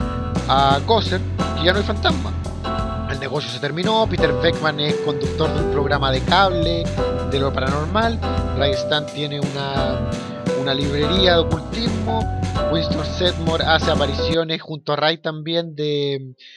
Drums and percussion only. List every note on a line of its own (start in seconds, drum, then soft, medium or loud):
0.00 kick loud
0.00 closed hi-hat medium
0.35 snare medium
0.35 closed hi-hat medium
0.57 snare soft
0.70 snare loud
0.70 closed hi-hat medium
1.05 snare soft
1.05 closed hi-hat medium
1.40 snare medium
1.40 closed hi-hat medium
1.74 snare soft
1.74 closed hi-hat medium
1.96 closed hi-hat soft
2.10 snare loud
2.10 closed hi-hat medium
2.45 closed hi-hat medium
2.79 kick loud
2.79 closed hi-hat medium
3.14 closed hi-hat medium
3.35 closed hi-hat soft
3.49 closed hi-hat medium
3.83 snare loud
3.83 closed hi-hat medium
4.18 kick medium
4.18 closed hi-hat medium
4.53 snare soft
4.53 closed hi-hat medium
4.89 snare loud
4.89 closed hi-hat medium
5.23 snare soft
5.23 closed hi-hat medium
5.44 closed hi-hat soft
5.58 kick loud
5.58 closed hi-hat medium
5.92 closed hi-hat medium
6.15 snare soft
6.28 snare loud
6.28 closed hi-hat medium
6.62 kick medium
6.62 closed hi-hat medium
6.85 snare soft
6.98 kick loud
6.98 closed hi-hat medium
7.19 closed hi-hat soft
7.32 closed hi-hat medium
7.67 snare loud
7.67 closed hi-hat medium
8.02 closed hi-hat medium
8.38 kick loud
8.38 closed hi-hat medium
8.73 closed hi-hat medium
8.93 closed hi-hat soft
9.08 closed hi-hat medium
9.42 snare loud
9.42 closed hi-hat medium
9.77 kick loud
9.77 closed hi-hat medium
10.12 snare soft
10.12 closed hi-hat medium
10.46 snare loud
10.46 closed hi-hat medium
10.81 snare medium
10.81 closed hi-hat medium
11.03 closed hi-hat soft
11.16 kick loud
11.16 closed hi-hat medium
11.51 closed hi-hat medium
11.72 snare soft
11.86 snare loud
11.86 closed hi-hat medium
12.21 kick medium
12.21 closed hi-hat medium
12.43 snare medium
12.55 kick loud
12.55 closed hi-hat medium
12.76 closed hi-hat soft
12.90 snare loud
12.90 closed hi-hat medium
13.26 snare soft
13.26 closed hi-hat medium
13.47 snare medium
13.47 closed hi-hat medium
13.82 snare soft
13.82 closed hi-hat medium
13.95 snare loud
13.95 closed hi-hat medium
14.31 snare soft
14.31 closed hi-hat medium